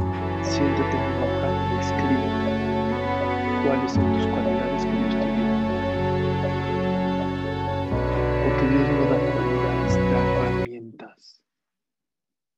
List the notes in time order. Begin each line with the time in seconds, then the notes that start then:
Already playing: F#1 F#2 E3 F#4 A4 C#5
0.21 A4
0.46 C#5
0.72 A4
0.97 C#4
1.22 C#5
1.47 F#3 A4
1.72 C#4
1.97 C#3 A3
2.20 A4
2.46 C#5
2.70 A4
2.95 B3 C#4
3.21 C#5
3.46 A4
3.71 C#4
3.94 F#1 F#2 A3 F#4 A4 C#5
4.21 A4
4.46 C#5
4.71 A4
4.96 C#4
5.20 C#5
5.45 A4
5.69 C#4
5.94 C#3 F#3
6.20 A4
6.43 C#5
6.69 A4
6.95 C#4
7.20 C#5
7.44 A4
7.68 C#4
7.91 B1 D3 F#4 B4 C#5
8.17 F#4
8.40 C#5
8.66 F#4
8.90 C#4
9.14 C#5
9.38 E3 F#4
9.64 C#4
9.88 F#2 F#3
10.11 F#4
10.35 C#5
10.59 F#4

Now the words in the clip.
Siéntate en una hoja y escribe cuáles son tus cualidades que Dios te dio. Porque Dios no da cualidades, da herramientas.